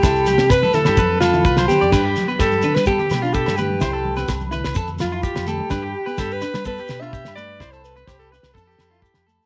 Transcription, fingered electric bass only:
\new Staff \with { instrumentName = "Fingered electric bass" } { \clef bass \time 4/4 \key g \mixolydian \tempo 4 = 127 c,8. c8 r8 g,16 f,4 c,8 r16 f,16 | g,8 r8 g,8 r16 g8 r16 b,8. g,8. | c,4 c,8. c,16 f,8 f,8 r16 f,8 r16 | g,8 r8 g,8 r16 g8 r16 b,8. g,8. |
c,4 c,8. c,16 f,8 f,8 r16 f,8 r16 | }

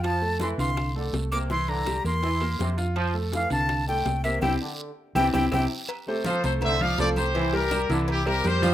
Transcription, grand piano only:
\new Staff \with { instrumentName = "Grand piano" } { \time 4/4 \key f \major \tempo 4 = 164 <f' f''>8 <a a'>4 <d f''>4 <a a'>4 <bes bes'>8 | <e e'>4 <g g'>8 <bes bes'>8 <e' e''>8 <bes bes'>4 <f' f''>8~ | <f' f''>8 <a a'>4 <d f''>4 <a a'>4 <bes bes'>8 | <c' e' g'>8 r4. <c' e' g'>8 <c' e' g'>8 <c' e' g'>8 r8 |
r8 <a a' c''>8 <f f' f''>8 <a a' c''>4 <f f' f''>8 <a a' c''>4 | <e e' e''>8 <g g' bes'>8 <g g' bes'>8 <e e' e''>4 <g g' bes'>8 <g g' bes'>8 <f f' f''>8 | }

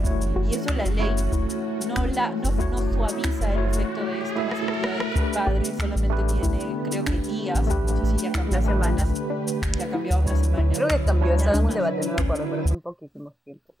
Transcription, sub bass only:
\new Staff \with { instrumentName = "Sub bass" } { \clef bass \time 4/4 \key a \mixolydian \tempo 4 = 94 fis,,8 fis,,16 r8 fis,,8. fis,,16 r8. e,,16 r8 fis,,16~ | fis,,8 fis,,16 r8 fis,,8. r2 | r8 a,,16 r8 a,,8. a,,16 r8. g,,16 r8 a,,16~ | a,,8 a,,16 r8 a,,8. a,,16 r8. g,,16 r8 d,16~ |
d,8 d,16 r8 d,8. d,16 r8. a,,16 r8 d,16 | }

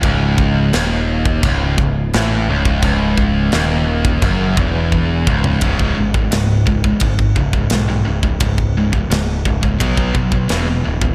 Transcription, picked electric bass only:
\new Staff \with { instrumentName = "Picked electric bass" } { \clef bass \time 4/4 \key cis \minor \tempo 4 = 86 cis,,4 dis,,4 cis,,8 cis,,8 a,,8 cis,,8 | cis,,4 dis,,4 fis,,8 e,,4 cis,,8 | cis,,8 gis,,8 cis,,4 gis,,8 cis,,8 b,,8 cis,,8 | cis,,4 cis,,8 cis,,8 b,,8 b,,8 e,,8 d,,8 | }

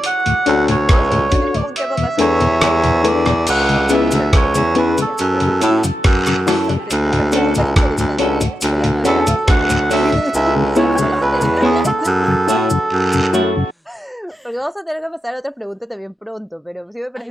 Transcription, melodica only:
\new Staff \with { instrumentName = "Melodica" } { \time 4/4 \key fis \minor \tempo 4 = 70 fis''8. cis''4 d''16 e''8 cis''4 d''8 | fis''8 e''8 cis''8 b'16 a'4 r4 r16 | r2 r8 a'8 fis''8 e''8 | e''8 cis''8 b'8 gis'16 a'4.~ a'16 r8 | }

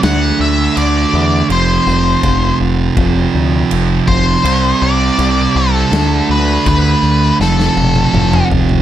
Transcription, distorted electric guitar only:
\new Staff \with { instrumentName = "Distorted electric guitar" } { \clef bass \time 4/4 \key f \lydian \tempo 4 = 81 <d a d'>2 <f, c f>2 | <f, c f>2 <c g c'>2 | <d a d'>2 <f, c f>2 | }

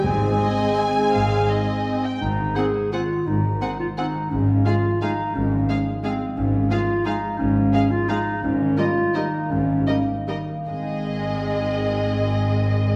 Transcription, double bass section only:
\new Staff \with { instrumentName = "Double bass section" } { \clef bass \time 3/4 \key aes \major \tempo 4 = 168 aes,,4 r2 | aes,,4 r2 | aes,,4 r2 | aes,,4 r2 |
aes,,4 r2 | aes,,4 r2 | aes,,4 r2 | aes,,4 r2 |
aes,,4 r2 | aes,,4 r2 | aes,,2.~ | aes,,2. | }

